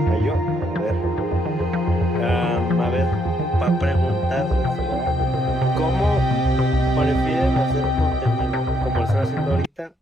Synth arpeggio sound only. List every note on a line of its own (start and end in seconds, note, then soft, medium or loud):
0.06 0.16 F2 medium
0.20 0.29 G#2 medium
0.34 0.40 F2 medium
0.48 0.61 D#3 medium
0.62 0.71 F2 medium
0.76 0.85 F3 loud
0.90 0.99 F2 medium
1.04 1.13 F2 medium
1.18 1.27 G#2 medium
1.32 1.37 F2 medium
1.45 1.58 D#3 medium
1.60 1.69 F2 medium
1.73 1.82 F3 loud
1.87 1.96 F2 medium
2.01 2.10 F2 medium
2.15 2.24 G#2 medium
2.29 2.34 F2 medium
2.42 2.56 D#3 medium
2.56 2.66 F2 medium
2.70 2.80 F3 loud
2.84 2.93 F2 medium
2.98 3.07 F2 medium
3.12 3.21 G#2 medium
3.25 3.31 F2 medium
3.39 3.53 D#3 medium
3.53 3.63 F2 medium
3.67 3.77 F3 loud
3.81 3.91 F2 medium
3.95 4.04 F2 medium
4.09 4.18 G#2 medium
4.23 4.29 F2 medium
4.37 4.50 D#3 medium
4.51 4.60 C2 medium
4.64 4.74 C3 loud
4.78 4.88 C2 medium
4.92 5.02 C2 medium
5.06 5.16 D#2 medium
5.20 5.26 C2 medium
5.34 5.47 A#2 medium
5.48 5.57 C2 medium
5.61 5.71 C3 loud
5.75 5.85 C2 medium
5.89 5.99 C2 medium
6.03 6.13 D#2 medium
6.17 6.23 C2 medium
6.31 6.44 A#2 medium
6.45 6.54 C2 medium
6.59 6.68 C3 medium
6.73 6.82 C2 medium
6.86 6.96 C2 medium
7.01 7.10 D#2 medium
7.15 7.20 C2 medium
7.28 7.42 A#2 medium
7.42 7.52 C2 medium
7.56 7.65 C3 medium
7.70 7.80 C2 medium
7.84 7.93 C2 medium
7.98 8.07 D#2 medium
8.12 8.17 C2 medium
8.25 8.39 A#2 medium
8.39 8.49 C2 medium
8.53 8.63 C3 loud
8.67 8.77 C2 medium
8.81 8.91 C2 medium
8.95 9.04 F2 medium
9.09 9.18 G#2 medium
9.23 9.28 A#2 medium
9.37 9.50 D#3 medium
9.50 9.60 F2 medium